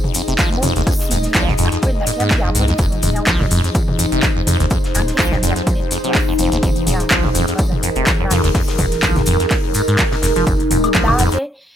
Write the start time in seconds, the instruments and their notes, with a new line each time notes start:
Already playing: ambient pad D#4 G#4 D#5
0.04 mid tom
0.14 acid bass F2, open hi-hat, tambourine, maracas
0.28 sub bass F1, acid bass C3, closed hi-hat, maracas
0.39 acid bass F3, kick, snare, clap, closed hi-hat, tambourine, maracas
0.52 acid bass F2
0.62 acid bass F2, mid tom, open hi-hat, tambourine, maracas
0.76 sub bass F1, acid bass D#2, snare, closed hi-hat, maracas
0.87 acid bass F2, kick, closed hi-hat, tambourine, maracas
1.00 snare, closed hi-hat
1.11 sub bass D#1, acid bass F2, open hi-hat, tambourine, maracas
1.23 snare, closed hi-hat, maracas
1.34 sub bass C2, acid bass F3, kick, snare, clap, closed hi-hat, tambourine, maracas
1.48 acid bass F2, snare, mid tom
1.58 sub bass D#1, acid bass F2, open hi-hat, tambourine, maracas
1.72 acid bass F2, snare, closed hi-hat, maracas
1.83 kick, closed hi-hat, tambourine, maracas
2.07 acid bass A#2, open hi-hat, tambourine, maracas
2.20 acid bass G#2, closed hi-hat, maracas
2.31 acid bass F2, kick, snare, clap, closed hi-hat, tambourine, maracas
2.44 acid bass F2
2.55 sub bass C2, acid bass G#2, open hi-hat, tambourine, maracas
2.67 acid bass F2, snare, closed hi-hat, maracas
2.78 sub bass F1, acid bass F2, kick, closed hi-hat, tambourine, maracas
2.92 closed hi-hat
3.02 sub bass D#1, acid bass F2, mid tom, open hi-hat, tambourine, maracas
3.16 closed hi-hat, maracas
3.27 sub bass C2, acid bass F3, kick, snare, clap, closed hi-hat, open hi-hat, maracas
3.40 acid bass F2, ambient pad C5, snare, mid tom
3.50 sub bass D#1, acid bass F2, open hi-hat, tambourine, maracas
3.64 acid bass F2, snare, closed hi-hat, maracas
3.75 kick, closed hi-hat, tambourine, maracas
3.88 mid tom
3.99 acid bass F2, open hi-hat, tambourine, maracas
4.12 sub bass F1, acid bass C3, closed hi-hat, maracas
4.23 acid bass F2, kick, snare, clap, closed hi-hat, tambourine, maracas
4.36 acid bass F2
4.47 acid bass F2, mid tom, open hi-hat, tambourine, maracas
4.60 sub bass F1, acid bass D#2, snare, closed hi-hat, maracas
4.70 acid bass F2, kick, closed hi-hat, tambourine, maracas
4.84 snare, closed hi-hat
4.94 sub bass D#1, acid bass F2, open hi-hat, tambourine, maracas
5.08 snare, closed hi-hat, maracas
5.18 sub bass C2, acid bass F3, kick, snare, clap, closed hi-hat, tambourine, maracas
5.32 acid bass F2, snare, mid tom
5.43 sub bass D#1, acid bass F2, open hi-hat, tambourine, maracas
5.56 acid bass F2, snare, closed hi-hat, maracas
5.67 kick, closed hi-hat, tambourine, maracas
5.91 acid bass F2, open hi-hat, tambourine, maracas
6.04 acid bass C3, closed hi-hat, maracas
6.15 acid bass F2, kick, snare, clap, closed hi-hat, tambourine, maracas
6.28 acid bass F2
6.39 sub bass F1, acid bass F2, open hi-hat, tambourine, maracas
6.52 sub bass F1, acid bass D#2, snare, closed hi-hat, maracas
6.63 sub bass F1, acid bass F2, kick, closed hi-hat, tambourine, maracas
6.76 closed hi-hat
6.87 sub bass D#1, acid bass F2, mid tom, open hi-hat, tambourine, maracas
7.00 closed hi-hat, maracas
7.10 sub bass C2, acid bass F3, kick, snare, clap, closed hi-hat, open hi-hat, maracas
7.24 acid bass F2, ambient pad A#4, snare, mid tom
7.35 sub bass D#1, acid bass F2, open hi-hat, tambourine, maracas
7.47 acid bass F2, snare, closed hi-hat, maracas
7.58 kick, closed hi-hat, tambourine, maracas
7.72 mid tom
7.83 acid bass F2, open hi-hat, tambourine, maracas
7.95 sub bass F1, acid bass C3, closed hi-hat, maracas
8.06 acid bass F2, kick, snare, clap, closed hi-hat, tambourine, maracas
8.20 acid bass F2
8.31 acid bass F2, snare, mid tom, open hi-hat, maracas
8.44 sub bass F1, acid bass D#2, snare, closed hi-hat, open hi-hat, maracas
8.55 acid bass F2, kick, snare, closed hi-hat, open hi-hat, maracas
8.67 snare, closed hi-hat, open hi-hat, maracas
8.78 sub bass D#1, acid bass F2, kick, mid tom, open hi-hat, tambourine, maracas
8.91 snare, closed hi-hat, maracas
9.03 sub bass C2, acid bass F3, kick, snare, clap, closed hi-hat, tambourine, maracas
9.16 acid bass F2, snare, mid tom, maracas
9.26 sub bass D#1, acid bass F2, open hi-hat, tambourine, maracas
9.40 acid bass F2, snare, closed hi-hat, maracas
9.50 kick, snare, clap, closed hi-hat, open hi-hat, maracas
9.74 acid bass G#2, open hi-hat, tambourine, maracas
9.88 acid bass G#2, closed hi-hat, maracas
9.99 kick, snare, clap, closed hi-hat, open hi-hat, maracas
10.12 acid bass C3, snare, open hi-hat
10.22 sub bass F1, acid bass F2, snare, open hi-hat, maracas
10.35 sub bass F1, acid bass F3, snare, closed hi-hat, maracas
10.47 sub bass F1, acid bass F2, kick, closed hi-hat, tambourine, maracas
10.60 closed hi-hat
10.71 sub bass D#1, acid bass F2, mid tom, open hi-hat, tambourine, maracas
10.84 closed hi-hat, high woodblock, maracas
10.94 sub bass C2, acid bass F3, kick, snare, clap, closed hi-hat, open hi-hat, maracas
11.08 acid bass F2, ambient pad C5, snare, mid tom, high woodblock
11.19 sub bass D#1, acid bass F2, open hi-hat, tambourine, maracas
11.32 acid bass F2, snare, closed hi-hat, maracas